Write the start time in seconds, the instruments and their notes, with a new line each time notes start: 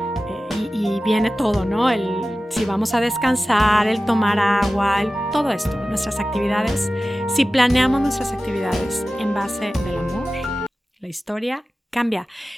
Already playing: upright bass F2, steel-string acoustic guitar F3 A#3 D#4, ukulele A#4 D#5 F5 A#5, trumpet A#4
0.15 steel-string acoustic guitar A#4, trumpet C5, ukulele F5, kick, closed hi-hat
0.32 ukulele D#5
0.50 upright bass F2, steel-string acoustic guitar D#4, ukulele A#4, trumpet A#4, snare, closed hi-hat
0.84 steel-string acoustic guitar D#4, trumpet C5, ukulele F5, closed hi-hat
1.01 ukulele A#5
1.18 upright bass C2, steel-string acoustic guitar A#4, trumpet C5, ukulele F5, closed hi-hat
1.36 ukulele D#5
1.53 upright bass F2, steel-string acoustic guitar F3 D#4, ukulele A#4, trumpet A#4, kick, closed hi-hat
1.71 ukulele D#5
1.88 steel-string acoustic guitar D#4, ukulele F5, closed hi-hat
2.05 ukulele A#5
2.22 steel-string acoustic guitar D#4, ukulele F5, closed hi-hat
2.39 ukulele D#5
2.56 upright bass F2, ukulele A#4, snare, closed hi-hat
2.90 steel-string acoustic guitar D#3, ukulele F5, closed hi-hat
3.07 ukulele A#5
3.24 upright bass F#2, steel-string acoustic guitar F3, ukulele F5, closed hi-hat
3.42 ukulele D#5
3.59 steel-string acoustic guitar G2 A#3, upright bass G2, trumpet G4, ukulele A#4, kick, crash
3.77 ukulele D5
3.93 steel-string acoustic guitar A#3, ukulele G5, closed hi-hat
4.11 ukulele A#5
4.27 steel-string acoustic guitar G3 A#3, trumpet A#4, ukulele G5, closed hi-hat
4.45 ukulele D5
4.62 upright bass D2, steel-string acoustic guitar A#3, ukulele A#4, trumpet C5, kick, snare, closed hi-hat
4.95 steel-string acoustic guitar D3 A#4, trumpet D5, ukulele G5, closed hi-hat
5.13 ukulele A#5
5.30 trumpet D#5, ukulele G5, closed hi-hat
5.47 ukulele D5
5.65 upright bass C2, steel-string acoustic guitar C3 D#4 A#4, ukulele A#4, kick, closed hi-hat
5.82 ukulele C5
5.99 steel-string acoustic guitar D#4, ukulele D#5, closed hi-hat
6.16 ukulele A#5
6.33 steel-string acoustic guitar G3 A#4, trumpet C5, ukulele D#5, closed hi-hat
6.50 ukulele C5
6.67 upright bass G2, ukulele A#4, trumpet A#4, kick, snare, closed hi-hat
7.01 steel-string acoustic guitar A#2, ukulele D#5, closed hi-hat
7.18 ukulele A#5
7.36 steel-string acoustic guitar A2, ukulele D#5, closed hi-hat
7.53 ukulele C5
7.70 upright bass G1, steel-string acoustic guitar G3 A#3 D4 G4, ukulele G4, trumpet G4, kick, closed hi-hat, tambourine
7.87 ukulele A#4
8.04 steel-string acoustic guitar A#3 D4 G4, ukulele D5, closed hi-hat
8.21 ukulele G5, tambourine
8.38 steel-string acoustic guitar G3 A#3 D4, trumpet A#4, ukulele D5, closed hi-hat, tambourine
8.42 steel-string acoustic guitar G4
8.55 ukulele A#4, tambourine
8.72 upright bass D2, steel-string acoustic guitar D4 G4, ukulele G4, kick, snare, closed hi-hat, tambourine
8.77 steel-string acoustic guitar G3 A#3
9.06 steel-string acoustic guitar G3, trumpet C5, ukulele D5, closed hi-hat
9.10 steel-string acoustic guitar A#3 D4 G4
9.23 ukulele G5
9.41 steel-string acoustic guitar D4 G4, ukulele D5, trumpet D5, closed hi-hat
9.46 steel-string acoustic guitar A#3
9.58 ukulele A#4, tambourine
9.74 upright bass F1, steel-string acoustic guitar F3 C4 F4, ukulele F4, trumpet C5, kick, closed hi-hat, tambourine
9.78 steel-string acoustic guitar A4
9.92 ukulele A4
10.08 steel-string acoustic guitar F4 A4, ukulele C5, closed hi-hat, tambourine
10.13 steel-string acoustic guitar C4
10.25 ukulele F5, tambourine
10.43 steel-string acoustic guitar F3 C4, trumpet A4, ukulele C5, glockenspiel F6, closed hi-hat
10.48 steel-string acoustic guitar F4 A4
10.60 ukulele A4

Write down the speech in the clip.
eh, y, viene todo, ¿no? El si vamos a descansar, el tomar agua, todo esto, nuestras actividades. Si planeamos nuestras actividades en base del amor, la historia cambia.